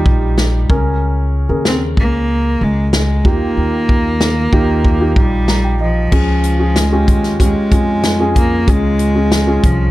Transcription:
Already playing: D#3 G3 D#4 F4 G4
0.06 A#1, kick
0.38 snare
0.69 C#2 C#3 C#4 G#4 A#4, kick
1.49 D#2 C#3 G#4 A#4
1.65 C4, snare
1.97 C#2 A#3, kick
2.61 C#2 G#3
2.93 G#3, snare
3.25 D#2 D#3 A#3 D#4 F4 G4, kick
3.57 D#2
3.89 kick
4.21 snare
4.53 D#2 D#4 F4 G4, kick
4.85 kick
5.00 D#4 F4 G4
5.16 A#1 G3, kick
5.48 A#5, snare
5.64 G5
5.81 F3 D#5
6.12 C#2 C#3 C#4 F4 G#4, kick, crash
6.44 closed hi-hat
6.59 C#4 F4 G#4
6.76 G#3, snare, closed hi-hat
6.92 C#4 F4 G4
7.08 D#2, kick, closed hi-hat
7.24 snare, closed hi-hat
7.40 G#3 C#4 F4 G4, kick, closed hi-hat
7.71 F2 C#4 F4 G#4, kick, closed hi-hat
8.03 snare, closed hi-hat
8.20 C#4 F4 G#4
8.36 A#3, kick, closed hi-hat
8.67 C#2 C#3 G#3 C#4 F4 G#4, kick, closed hi-hat
8.99 closed hi-hat
9.16 C#4 F4 G#4
9.32 snare, closed hi-hat
9.47 C#4 F4 G#4
9.63 C2 F3, kick, closed hi-hat

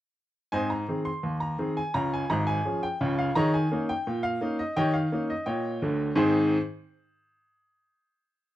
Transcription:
0.52 G#2 C4 C5 D#5 G#5
0.70 A#5
0.88 D#3 C4 G#4
1.05 C6
1.23 D#2
1.40 A#5
1.59 D#3 C4 G#4
1.77 G#5
1.94 C#2 C#3 A#5
2.14 G#5
2.30 G#1 G#2 A#5
2.47 G#5
2.65 F3 C#4 G#4
2.83 G5
3.01 C#2 C#3
3.19 F5
3.35 D#3 G#4 C#5 D#5 A#5
3.54 G#5
3.72 A#3 C#4 D#4
3.89 G5
4.07 A#2
4.23 F5
4.41 A#3 C#4 D#4
4.59 D#5
4.76 D#3 G4 C#5 D#5 G5
4.93 F5
5.12 A#3 C#4 D#4
5.30 D#5
5.46 A#2 C#5 D#5 G5
5.82 D2 D3
6.16 G#2 D#3 C4 D#4 G#4 C5 G#5

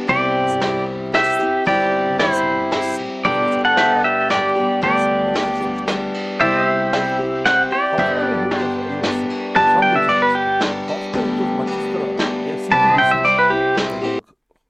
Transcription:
0.07 C2 C3 G3 C4 E4 G4 D5, kick, ride
0.61 G3 C4 E4 G4, snare, ride
1.12 G3 C4 E4 G4 E5, snare, ride
1.39 C4 E4 G4
1.66 G1 C3 G3 C4 E4 G4 D5, kick, ride
2.18 G3 C4 E4 G4 C5, snare, ride
2.71 G3 C4 E4 G4, snare, ride
2.99 ride
3.25 G1 G2 D3 G3 B3 D4 G4 D5, kick, ride
3.65 A4 F#5
3.77 G3 B3 D4 G4 C5 E5, snare, ride
3.98 B4
4.04 G4 D5 E5
4.29 G3 B3 D4 G4 D5, snare, ride
4.55 G3 B3 D4 G4
4.81 D2 G2 D3 G3 B3 D4 G4 D5, kick, ride
5.34 G3 B3 D4 G4, snare, ride
5.60 G3 B3 D4 G4
5.87 G3 B3 D4 G4, snare, ride
6.14 ride
6.39 C2 C3 G3 C4 E4 G4 C5 D5 E5, kick, ride
6.65 E5
6.92 G3 C4 E4 G4, snare, ride
7.19 C4 E4 G4
7.45 G3 C4 E4 G4 C5 F#5, snare, ride
7.71 C4 E4 G4 D5
7.98 G1 G2 D3 G3 B3 D4 G4 C5 E5, kick, ride
8.19 B4
8.24 D5
8.50 G3 B3 D4 G4, snare, ride
8.58 C5
9.03 G3 B3 D4 G4, snare, ride
9.30 ride
9.55 G1 G2 D3 G3 B3 D4 G4 B4 D5 A5, kick, ride
9.82 G5
9.96 E5
10.08 G3 B3 D4 G4 D5, ride
10.22 B4
10.35 G4
10.60 G3 B3 D4 G4, snare, ride
10.88 ride
11.13 D2 G2 D3 G3 B3 D4 G4, kick, ride
11.66 G3 B3 D4 G4, ride
12.17 G3 B3 D4 G4, snare, ride
12.71 C2 C3 G3 C4 E4 G4 B4 D5 A5, kick, ride
12.92 C5
12.98 E5 G5
13.11 E5
13.23 G3 C4 E4 G4 D5, ride
13.38 B4
13.49 C4 E4 G4
13.75 G3 C4 E4 G4, snare, ride
14.01 C4 E4 G4, ride

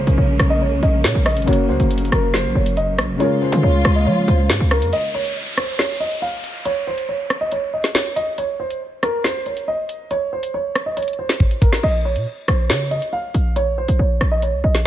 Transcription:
Already playing: C#3 F3 G#3 A#3 C#4 G#4 A#4 C5
0.07 A#1, closed hi-hat
0.18 A#1 C#5
0.39 A#1, cross-stick, closed hi-hat
0.50 D#5
0.61 C#5
0.72 C2
0.83 A#1 D#5, closed hi-hat
1.04 A#2 C#5, snare, closed hi-hat
1.15 A#1
1.25 D#5, cross-stick, open hi-hat
1.37 G#1, closed hi-hat
1.42 C#3, closed hi-hat
1.46 F#1 F#3 A#3 F#4 C#5, closed hi-hat
1.51 A#4, closed hi-hat
1.69 C#2 C5
1.80 F#1, closed hi-hat
1.91 closed hi-hat
1.98 closed hi-hat
2.05 closed hi-hat
2.12 F#1 A#4, cross-stick, closed hi-hat
2.34 C5, snare
2.45 A#1
2.55 F#1 C#5
2.66 closed hi-hat
2.77 D#5, closed hi-hat
2.98 A#1, cross-stick, closed hi-hat
3.09 F#1
3.16 C#3 G#3 F4 C#5, closed hi-hat
3.21 F4 A#4
3.42 C5
3.52 C#3, closed hi-hat
3.63 C#2 C#5
3.85 C#2, cross-stick, closed hi-hat
3.95 D#5
4.06 F3 C#5
4.28 C#2 C5, closed hi-hat
4.50 G#2, snare, closed hi-hat
4.60 C#2
4.71 A#4, cross-stick
4.82 F2, closed hi-hat
4.93 D#5, closed hi-hat, downlifter
5.14 C#5
5.25 closed hi-hat
5.57 C5, cross-stick, closed hi-hat
5.79 C#5, snare, closed hi-hat
6.00 D#5, closed hi-hat
6.11 closed hi-hat
6.22 F5
6.44 closed hi-hat
6.65 C#5, closed hi-hat
6.87 C5
6.98 closed hi-hat
7.09 C#5
7.30 cross-stick, closed hi-hat
7.41 D#5
7.52 C#5, closed hi-hat
7.73 D#5
7.84 snare
7.95 C#5, snare
8.06 closed hi-hat
8.16 D#5, closed hi-hat
8.38 C#5, closed hi-hat
8.60 C5
8.70 closed hi-hat
9.03 A#4, cross-stick, closed hi-hat
9.24 C5, snare, closed hi-hat
9.46 C#5, closed hi-hat
9.57 closed hi-hat
9.68 D#5
9.89 closed hi-hat
10.11 C#5, closed hi-hat
10.33 C5
10.43 closed hi-hat
10.54 C#5
10.75 cross-stick, closed hi-hat
10.86 D#5
10.97 C#5, closed hi-hat
11.02 closed hi-hat
11.08 closed hi-hat
11.13 closed hi-hat
11.19 C5
11.29 snare
11.40 kick
11.51 closed hi-hat
11.61 A#4, kick, closed hi-hat
11.73 snare
11.83 A#1 D#5, crash
12.05 C#5
12.16 A#2, closed hi-hat
12.48 A#1 C5, cross-stick, closed hi-hat
12.70 C#3 C#5, snare, closed hi-hat
12.91 D#5, closed hi-hat
13.02 closed hi-hat
13.13 F5
13.34 A#1, closed hi-hat
13.56 C#5, closed hi-hat
13.78 C5
13.88 A#1, closed hi-hat
13.99 A#1 C#5
14.21 A#1, cross-stick, closed hi-hat
14.31 D#5
14.42 C#5, closed hi-hat
14.53 C2
14.64 A#1 D#5
14.75 snare

